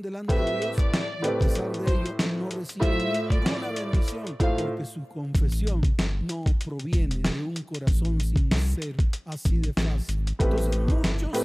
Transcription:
0.28 A2 A3 C4 G4 B4 E5, kick, closed hi-hat
0.47 closed hi-hat
0.62 closed hi-hat
0.77 D5, kick, closed hi-hat
0.94 snare, closed hi-hat
1.22 A2 A3 C4 G4 B4, closed hi-hat
1.41 kick, closed hi-hat
1.55 closed hi-hat
1.74 closed hi-hat
1.86 C5, kick, closed hi-hat
2.06 closed hi-hat
2.19 snare, closed hi-hat
2.51 closed hi-hat
2.69 closed hi-hat
2.80 A2 A3 E4 F4 C5 E5, kick, closed hi-hat
3.00 closed hi-hat
3.14 closed hi-hat
3.30 D5, kick, closed hi-hat
3.46 snare, closed hi-hat
3.76 closed hi-hat
3.93 kick, closed hi-hat
4.08 closed hi-hat
4.27 closed hi-hat
4.40 A2 A3 E4 F4 C5 F5, kick, closed hi-hat
4.58 closed hi-hat
5.35 A1, kick, closed hi-hat
5.52 closed hi-hat
5.67 closed hi-hat
5.83 kick, closed hi-hat
5.98 G1, snare, closed hi-hat
6.29 closed hi-hat
6.46 kick, closed hi-hat
6.61 closed hi-hat
6.79 closed hi-hat
6.93 E1, kick, closed hi-hat
7.11 closed hi-hat
7.25 snare, closed hi-hat
7.56 closed hi-hat
7.74 closed hi-hat
7.87 A1, kick, closed hi-hat
8.05 closed hi-hat
8.20 closed hi-hat
8.36 kick, closed hi-hat
8.50 C2, snare, closed hi-hat
8.82 closed hi-hat
8.99 kick, closed hi-hat
9.13 closed hi-hat
9.32 closed hi-hat
9.45 A1, kick, closed hi-hat
9.64 closed hi-hat
9.77 A1, snare, closed hi-hat
10.08 G#1, closed hi-hat
10.27 closed hi-hat
10.39 A1 A2 A3 C4 G4 B4, kick, closed hi-hat
10.58 closed hi-hat
10.72 closed hi-hat
10.88 kick, closed hi-hat
11.03 G1, snare, closed hi-hat
11.33 A2 A3 C4 G4 B4, closed hi-hat

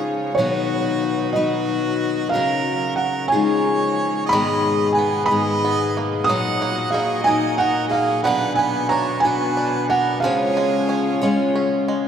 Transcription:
Already playing: C#3 F3 G#3 D#4 F4 G#4 C#5 F5
0.33 F#4 C#5
0.38 B2 D#3 F#3 B3 D#4 B4
1.32 D#4 F#4 B4 D#5
1.36 B2 D#3 F#3 B3
2.29 A#4 F5
2.34 C#3 F#3 C#4 F#4 A#4
2.96 A#4 F#5
3.28 C#5 G#5
3.32 C#3 F3 G#3 D#4 F4 G#4 C#5
4.26 D#5 B5
4.32 G#2 B2 D#3 G#3 B3 G#4
4.92 B4 G#5
4.98 B3
5.25 D#5 B5
5.31 G#2 D#3 G#3 B3 G#4
5.65 B3
5.97 A#3
6.24 A#2 F#5 D#6
6.29 A#2 F#3 A#3 D#4 F#4 A#4 D#5
6.62 A#3
6.90 G#4 F5
6.94 D#4
7.23 D#4 A#4 D#5 G#5
7.28 A#2 F#3 A#3
7.57 D#4 A#4 F#5
7.88 G#4 F5
7.93 A#3
8.23 B2 D3 F#3 B3 D4 F#4 B4 F#5
8.27 F#4 B4
8.55 B4 G#5
8.59 B3
8.88 D4 C#5 A#5
9.20 B4 G#5
9.25 B2 F#3 B3 D4 F#4
9.57 D4
9.88 B3 A#4 F#5
10.20 C#3 G#3 C#4 G#4 F5
10.24 F3 F4 C#5
10.57 G#3
10.89 C#4
11.22 C#3 G#3 C#4 F4 C#5
11.56 C#4
11.88 G#3

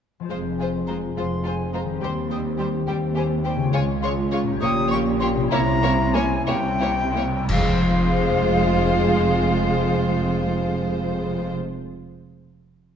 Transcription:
0.20 F3 G#3 F4
0.25 F2 C4 C5
0.29 F1 G#3 F4 G#4 C5 F5
0.58 G#3 F4 C5 G#5
0.87 G#3 F4 C5 A#5
1.16 F1 F2 G#3 F4 C5 C6
1.44 G#3 F4 C5 G#5
1.72 G#3 F4 C5 A#5
1.84 D#3
1.89 G3
1.93 G4
1.98 G3 G4 C5
2.02 D#2 G4 C5 C6
2.30 G3 G4 C5 D#6
2.58 G3 G4 C5 C6
2.87 D#2 G3 G4 C5 G5
3.16 G3 G4 C5 G#5
3.43 G3 G4 C5 G5
3.55 C#3
3.60 G#3
3.64 F4
3.69 C#5
3.73 C#2 G#3 C#4 F4 C#5 G#5
4.02 G#3 F4 C#5 C6
4.32 G#3 F4 C#5 C#6
4.43 A#2
4.48 A#3
4.52 G4
4.57 A#1 G4 C#5
4.61 A#2 A#3 G4 C#5 D#6
4.90 A#3 G4 C#5 C#6
5.20 A#3 G4 C#5 C6
5.34 C3
5.38 A#3
5.43 E4
5.47 C3 E4 C#5 A#5
5.51 C2 A#3 E4 C#5
5.83 A#3 E4 C#5
6.14 A#3 E4 C#5 G#5
6.46 C2 C3 A#3 E4 C#5 G5
6.80 A#3 E4 C#5
7.14 A#3 E4 C#5
7.48 F1 F2 F3 G#3 C4 F4 G#4 C5 F5, concert bass drum, crash
7.57 G#3
7.64 F4
7.71 C5
7.78 F5

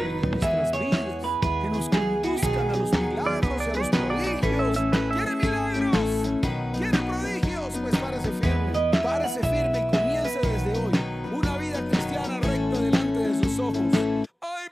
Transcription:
Already playing: F#1 F#3 B3 D#4 B4
0.23 F#3 B3 D#4 B4, floor tom
0.33 floor tom
0.42 E2 E3 G#3 B3 E4 G#4 E5, kick, closed hi-hat
0.73 B3 E4 G#4 C#5, closed hi-hat
0.92 E2 E3 G#3 B3 E4 G#4, snare, closed hi-hat
1.23 B3 E4 G#4 B4
1.42 D#2 G#3 B3 E4 G#4 B4, kick, closed hi-hat
1.73 B3 E4 G#4, closed hi-hat
1.92 C#2 E3 G#3 B3 E4 G#4, snare, closed hi-hat
2.23 B3 E4 F#4 G#4, closed hi-hat
2.38 G4
2.42 B1 B2 D#3 F#3 B3 D#4 G#4, kick, closed hi-hat
2.73 F#3 B3 D#4 G#4, closed hi-hat
2.92 D#2 B2 D#3 F#3 B3 D#4 G#4, snare, closed hi-hat
3.23 F#3 B3 D#4 G#4 D5
3.42 C#2 F#3 B3 D#4 G#4 B4, kick, closed hi-hat
3.60 D5
3.73 F#3 B3 D#4 G#4 D5, closed hi-hat
3.92 B1 B2 D#3 F#3 B3 D#4 G#4 B4, snare, closed hi-hat
4.10 D5
4.23 F#3 B3 D#4 G#4 D5, closed hi-hat
4.42 A1 A2 E3 A3 C#4 E4 A4 B4, kick, closed hi-hat
4.59 E5
4.74 A3 C#4 E4 A4 E5, closed hi-hat
4.92 A2 E3 A3 C#4 E4 A4 B4, snare, closed hi-hat
5.11 E5
5.23 A3 C#4 E4 A4 E5
5.42 G#1 A3 C#4 E4 A4, kick, closed hi-hat
5.73 A3 C#4 E4 A4, closed hi-hat
5.92 A1 A2 E3 A3 C#4 E4 A4, snare, closed hi-hat
6.23 A3 C#4 E4 A4, closed hi-hat
6.43 B1 B2 D#3 F#3 B3 D#4 B4, kick, closed hi-hat
6.73 F#3 B3 D#4 B4, closed hi-hat
6.92 B2 D#3 F#3 B3 D#4 B4, snare, closed hi-hat
7.23 F#3 B3 D#4 B4
7.42 F#1 F#3 B3 D#4 B4, kick, closed hi-hat
7.73 F#3 B3 D#4 B4, closed hi-hat
7.93 B2 D#3 F#3 B3 D#4 B4, snare, closed hi-hat
8.24 F#3 B3 D#4 B4, kick, closed hi-hat
8.43 E2 E3 G#3 B3 E4 B4, kick, closed hi-hat
8.74 B3 E4 B4 D#5, closed hi-hat
8.92 E3 G#3 B3 E4 B4 E5, snare, closed hi-hat
9.24 B3 E4 B4 F#5
9.42 B1 G#3 B3 E4 B4 E5, kick, closed hi-hat
9.74 B3 E4 B4, closed hi-hat
9.93 E3 G#3 B3 E4 B4 E5, snare, closed hi-hat
10.24 B3 E4 B4, closed hi-hat
10.43 B1 B2 D#3 F#3 B3 D#4 B4, kick, closed hi-hat
10.74 F#3 B3 D#4 B4, closed hi-hat
10.93 B2 D#3 F#3 B3 D#4 B4, snare, closed hi-hat
11.24 F#3 B3 D#4 B4
11.43 F#1 F#3 B3 D#4 B4, kick, closed hi-hat
11.74 F#3 B3 D#4 B4, closed hi-hat
11.92 B2 D#3 F#3 B3 D#4 B4, snare, closed hi-hat
12.23 F#3 B3 D#4 B4, closed hi-hat
12.42 A1 A2 E3 A3 C#4 E4 A4, kick, closed hi-hat
12.74 A3 C#4 E4 A4, closed hi-hat
12.92 A2 E3 A3 C#4 E4 A4, snare, closed hi-hat
13.23 A3 C#4 E4 A4
13.42 G#1 A3 C#4 E4 A4, kick, closed hi-hat
13.73 A3 C#4 E4 A4, closed hi-hat
13.93 A1 A2 E3 A3 C#4 E4 A4, snare, closed hi-hat
14.24 A4

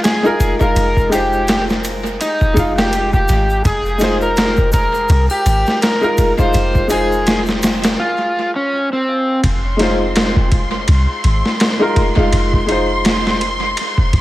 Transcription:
Already playing: G#3 D#4 F4 C5
0.04 G#4, snare, ride, shaker
0.23 G#3 D#4 F4 A#4, shaker
0.40 kick, ride, shaker
0.59 G#3 D#4 F4 A#4 F5, kick, shaker
0.76 F1, ride, shaker
0.97 kick, shaker
1.09 G#3 D#4 F4 G4, ride, shaker
1.15 C5
1.33 shaker
1.48 snare, ride, shaker
1.69 snare, shaker
1.84 ride, shaker
2.06 shaker
2.21 D#4, ride, shaker
2.41 kick, shaker
2.54 F1 G#3 D#4 F4, kick, ride, shaker
2.59 F5
2.78 G4, snare, shaker
2.93 ride, shaker
3.13 G4, kick, shaker
3.28 G#1, ride, shaker
3.50 shaker
3.65 F1 G#4, kick, ride, shaker
3.86 shaker
3.98 G#3 D#4 F4, ride, shaker
4.02 C5, snare
4.21 A#4, shaker
4.37 snare, ride, shaker
4.57 kick, shaker
4.72 A#4, kick, ride, shaker
4.94 shaker
5.09 C2, ride, shaker
5.30 G4, triangle, shaker
5.46 G#1, ride, triangle, shaker
5.66 snare, shaker
5.82 A#4, snare, ride, shaker
6.01 G#3 D#4 F4 A#4, shaker
6.18 kick, ride, shaker
6.37 G#3 D#4 F4 C5 F5, kick, shaker
6.53 F1, ride, shaker
6.75 kick, shaker
6.87 G#3 D#4 F4 G#4, ride, triangle, shaker
6.93 C5
7.12 shaker
7.26 snare, ride, shaker
7.46 snare, shaker
7.63 snare, ride, shaker
7.84 snare, ride, shaker
8.00 F4
8.56 C#4
8.93 C4
9.44 F1 C6, kick, ride
9.77 G#3 D#4 F4, snare, ride
9.83 C5
10.16 snare, ride
10.36 kick
10.52 kick, ride
10.88 C2, ride
11.24 G#1, ride
11.46 snare
11.60 snare, ride
11.79 G#3 D#4 F4 A#4
11.96 kick, ride
12.16 G#3 D#4 F4 F5, kick
12.33 F1, ride
12.53 kick
12.66 G#3 D#4 F4, ride
12.72 C5
13.05 snare, ride
13.27 snare
13.41 ride
13.77 ride
13.98 kick
14.13 F1, kick, ride

